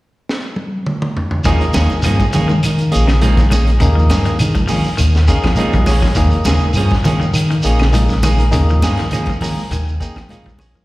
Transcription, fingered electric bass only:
1.46 D#2
1.76 D#2
1.92 muted fingered electric bass stroke
2.06 G2
2.36 D#3
2.65 D#3
2.95 A#1
3.81 D#2
4.11 G2
4.41 D#3
4.55 muted fingered electric bass stroke
4.70 D#3
5.00 D#2
5.58 muted fingered electric bass stroke
5.74 A#1
6.17 D#2
6.46 D#2
6.62 muted fingered electric bass stroke
6.75 G2
7.05 D#3
7.33 D#3
7.65 A#1
8.53 D#2
8.82 G2
9.12 D#3
9.28 muted fingered electric bass stroke
9.42 D#3
9.71 D#2
10.31 muted fingered electric bass stroke
10.46 A#1

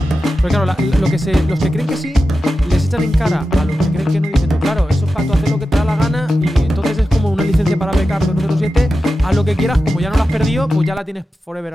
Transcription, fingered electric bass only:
Already playing: D#2
0.51 F#2
0.79 muted fingered electric bass stroke
0.93 D#3
1.21 muted fingered electric bass stroke
1.34 D#2
1.48 D#3
2.17 D#2
2.71 F#2
2.99 muted fingered electric bass stroke
3.14 D#3
3.40 muted fingered electric bass stroke
3.54 D#2
3.68 D#3
4.36 D#2
4.90 F#2
5.18 muted fingered electric bass stroke
5.33 D#3
5.61 muted fingered electric bass stroke
5.73 D#2
5.88 D#3
6.56 D#2
7.11 F#2
7.39 muted fingered electric bass stroke
7.54 D#3
7.81 muted fingered electric bass stroke
7.94 D#2
8.09 D#3
8.77 D#2
9.32 F#2
9.60 muted fingered electric bass stroke
9.74 D#3
10.02 muted fingered electric bass stroke
10.15 D#2
10.29 D#3

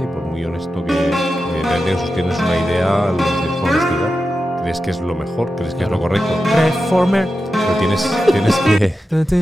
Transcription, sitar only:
0.89 C#4
1.12 C4
1.64 A#3
2.31 A#3
2.39 G#3
3.19 C4
3.65 F4
6.16 G#3
6.45 A3
6.60 A#3
7.53 G#3
8.04 C4
8.12 A#3
8.50 C4
8.66 D#4

